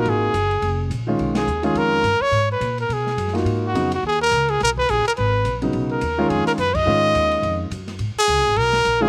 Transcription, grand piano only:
X:1
M:4/4
L:1/8
Q:"Swing" 1/4=211
K:G#dor
V:1 name="Grand piano"
[A,DEF]2 z4 z [D,G,CE]- | [D,G,CE]2 z [D,G,CE]3 z2 | z6 z [A,DEF]- | [A,DEF]2 [C,F,B,D] z4 z |
z6 z [C,F,B,D]- | [C,F,B,D]2 z [D,G,CE]3 z2 | [D,G,CE]4- [D,G,CE] z3 | z6 z [D,G,CE] |]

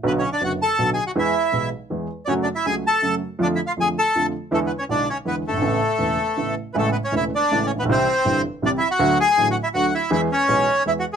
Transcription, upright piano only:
X:1
M:3/4
L:1/16
Q:1/4=161
K:A
V:1 name="Upright piano" clef=bass
[B,,,B,,D,F,B,F]2 z2 [F,,,F,,D,F,B,F]2 z2 [B,,,B,,D,F,B,F]2 z2 | [E,,E,G,B,G]2 z2 [B,,,B,,E,G,B,G]2 z2 [E,,E,G,B,G]2 z2 | [F,,C,F,A,F]2 z2 [C,,C,F,A,F]2 z2 [F,,C,F,A,F]2 z2 | [=F,,D,=F,A,=F]2 z2 [F,,D,F,A,F]2 z2 [F,,D,F,A,F]2 z2 |
[E,,D,E,G,B,E]2 z2 [B,,,B,,D,G,B,E]2 z2 [E,,D,E,G,B,E]2 z/2 F,,,/2 =G,,,/2 ^G,,,/2 | [A,,,A,,C,A,B,E]2 z2 [E,,,E,,C,A,B,E]2 z2 [A,,,A,,C,A,B,E]2 z2 | [A,,,A,,C,G,A,E]2 z2 [E,,,E,,C,G,A,E]2 z2 [A,,,A,,C,G,A,E]2 z/2 A,,,/2 _B,,,/2 =B,,,/2 | [=C,,=C,E,=G,E]2 z2 [=G,,,=G,,C,E,G,E]2 z2 [C,,C,E,G,E]2 z2 |
[D,,D,F,A,F]2 z2 [A,,,A,,D,F,A,F]2 z2 [D,,D,F,A,F]2 z2 | [E,,E,G,B,G]2 z2 [B,,,B,,E,G,B,G]2 z2 [E,,E,G,B,G]2 z2 |]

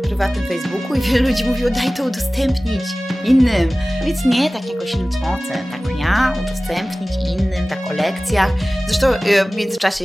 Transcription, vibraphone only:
X:1
M:4/4
L:1/8
Q:"Swing 16ths" 1/4=98
K:Cblyd
V:1 name="Vibraphone" clef=bass
=B, ^C ^F,2 G, G,2 d | G, G, G, G, G, G,2 B | =B, ^C ^F,2 G, G,2 d | G, G, G, G, G, G,2 B |]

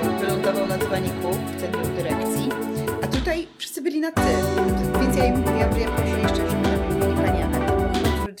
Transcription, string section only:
X:1
M:4/4
L:1/8
Q:"Swing 16ths" 1/4=116
K:Edor
V:1 name="String section"
[F,,E,A,CF]8- | [F,,E,A,CF]4 z4 | [E,G,B,Df]8- | [E,G,B,Df]8 |]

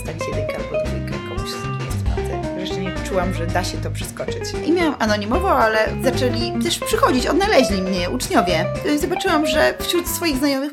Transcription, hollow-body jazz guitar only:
X:1
M:4/4
L:1/8
Q:"Swing" 1/4=228
K:Cphr
V:1 name="Hollow-body jazz guitar"
z c e d c e z2 | z8 | [K:Cm] G F E2 G z3 | z8 |
B A G2 B z3 | c3 B A F G =E | F B, z c B =A G2- | G =e d c =B3 f |
e d c3 g f e | ^c3 z4 z |]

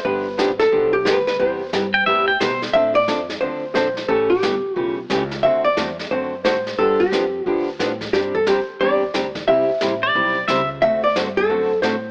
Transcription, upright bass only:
X:1
M:4/4
L:1/8
Q:"Swing" 1/4=178
K:Ddor
V:1 name="Upright bass" clef=bass
G,,,2 A,,,2 B,,,2 D,,2 | E,,2 G,,2 A,,2 B,,2 | A,,2 F,,2 D,,2 _B,,,2 | A,,,2 G,,, z B,,,2 ^C,,2 |
D,,2 E,,2 ^F,,2 A,,2 | G,,2 F,,2 D,,2 A,,2 | G,,2 F,, z E,,2 D,,2 | C,, z A,,,2 B,,,2 _D,,2 |
D,,2 G,,2 ^F,,2 A,,2 |]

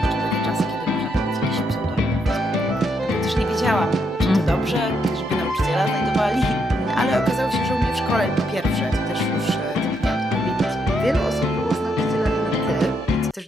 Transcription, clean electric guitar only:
X:1
M:4/4
L:1/8
Q:1/4=108
K:Am
V:1 name="Clean electric guitar"
z [A,,G,CE] z [A,,G,CE] z [A,,G,CE] z [A,,G,CE] | z [A,,G,CE] z [A,,G,CE] z [A,,G,CE] z [A,,G,CE] | z [D,CFA] z [D,CFA] z [D,CFA] z [D,CFA] | z [A,,G,CE] z [A,,G,CE] z [A,,G,CE] z [A,,G,CE] |
z [A,,G,CE] z [A,,G,CE] z [A,,G,CE] z [A,,G,CE] | z [D,A,CF] z [D,A,CF] z [D,A,CF] z [D,A,CF] |]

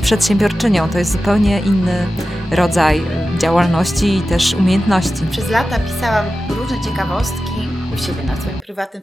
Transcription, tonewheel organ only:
X:1
M:4/4
L:1/8
Q:1/4=84
K:Emix
V:1 name="Tonewheel organ"
[=GBc] [GBc] [GBc] [GBc] [GBe] [GBc] [GBc] [GBe] | [FGd] [FGd] [FGd] [FGd] [FGd] [FGd] [FGd] [FGd] | [FGd] [FGd] [FGe] [FGB] [FGd] [FGe] [FGd] [FGd] |]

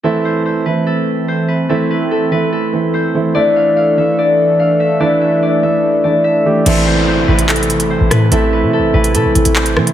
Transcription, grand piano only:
X:1
M:4/4
L:1/8
Q:1/4=145
K:Am
V:1 name="Grand piano"
[E,A,CE]2 z [E,A,CE]3 z2 | [E,A,CE]2 z [E,A,CE] z [E,A,CE] z [E,A,CE] | [E,A,DE]2 z [E,A,DE]3 z2 | [E,A,DE]2 z [E,A,DE] z [E,A,DE] z [E,A,DG] |
[E,A,CE]2 z [E,A,CE]3 z2 | [E,A,CE]2 z [E,A,CE] z [E,A,CE] z [E,A,CE] |]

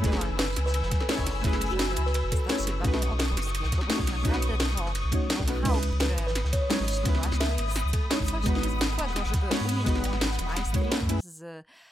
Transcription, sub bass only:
X:1
M:4/4
L:1/16
Q:1/4=171
K:C#m
V:1 name="Sub bass" clef=bass
F,,,3 F,,,3 C,,3 F,,, z3 F,,,3 | F,,,3 F,,,3 C,,3 F,,, z3 F,,,3 | B,,,3 B,,,3 F,,,3 B,,, z3 B,,,3 | B,,,3 B,,,3 F,,,3 B,,, z3 B,,,3 |
C,,3 C,,3 G,,,3 C,, z3 G,,,3 | C,,3 C,,3 G,,,3 C,, z3 G,,,3 | G,,,3 G,,,3 D,,,3 G,,, z3 G,,3 | G,,,3 G,,,3 D,,,3 G,,, z3 F,,3 |]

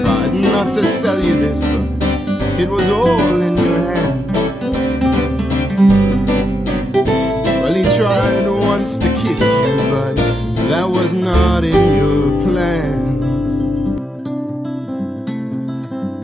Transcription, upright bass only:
X:1
M:3/4
L:1/8
Q:"Swing" 1/4=154
K:G
V:1 name="Upright bass" clef=bass
A,,,6 | D,,6 | G,,,6 | A,,,6 |
D,,6 | G,,,6 | A,,,4 _B,,,2 | A,,,4 D,,2 |
A,,,4 _B,,,2 | A,,,4 D,,2 | G,,,6- | G,,,6 |]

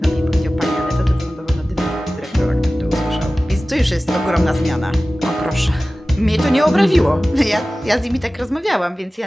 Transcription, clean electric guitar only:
X:1
M:4/4
L:1/8
Q:"Swing 16ths" 1/4=104
K:E
V:1 name="Clean electric guitar"
z2 [B,DG] z3 [B,DG] z | z2 [B,DA] z3 [B,DA] z | z2 [B,DG] z3 [B,DG] z | z2 [B,EA] z3 [B,EA] [B,EA] |]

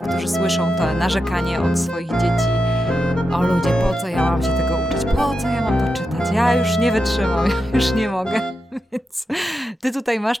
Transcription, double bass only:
X:1
M:4/4
L:1/8
Q:1/4=117
K:Fm
V:1 name="Double bass" clef=bass
F,,3 C,,3 F,, z | B,,,3 F,,,3 B,,, z | C,,3 G,,,3 C,, E,, | F,,3 C,,3 C,, z |
F,, z6 z |]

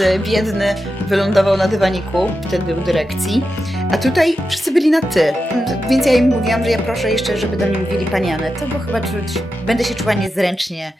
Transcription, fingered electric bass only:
X:1
M:4/4
L:1/8
Q:1/4=187
K:Em
V:1 name="Fingered electric bass" clef=bass
E,,3 B,,,3 G,,,2- | G,,,3 C,,3 D,,2- | D,,3 F,,3 F,,2 | F,,, F,,, z F,,, z3 B,,, |
z3 B,,,3 E,,2- | E,,3 B,,,3 E,,2- | E,,3 B,,,3 E,,2- | E,,3 B,,,3 A,,,2 |]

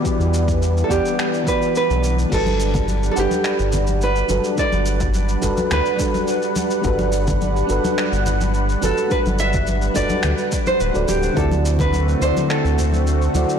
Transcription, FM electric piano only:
X:1
M:4/4
L:1/16
Q:1/4=106
K:G
V:1 name="FM electric piano"
[E,B,FGd]6 [E,B,Gdf]4 [E,B,FGd]6 | [G,DFAB]6 [G,DABf]8 [G,DFAB]2 | [G,DFAB]6 [G,DFAB]4 [G,DFAB]6 | [G,DFAB]6 [G,DFAB]8 [G,DFAB]2 |
[G,DFAB]6 [G,DFAB]4 z3 [G,DFAd] z2 | [D,CEFd]6 [D,CEFd]8 [D,CEFd]2 |]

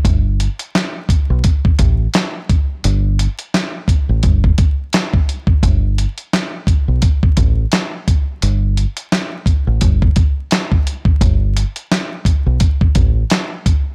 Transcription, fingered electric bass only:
X:1
M:4/4
L:1/16
Q:"Swing 16ths" 1/4=86
K:G
V:1 name="Fingered electric bass" clef=bass
G,,,3 z4 B,,, z2 A,,,2 z4 | G,,,3 z4 A,,, G,,,2 z6 | G,,,3 z4 B,,, z2 A,,,2 z4 | G,,,3 z4 A,,, G,,,2 z6 |
G,,,3 z4 B,,, z2 A,,,2 z4 |]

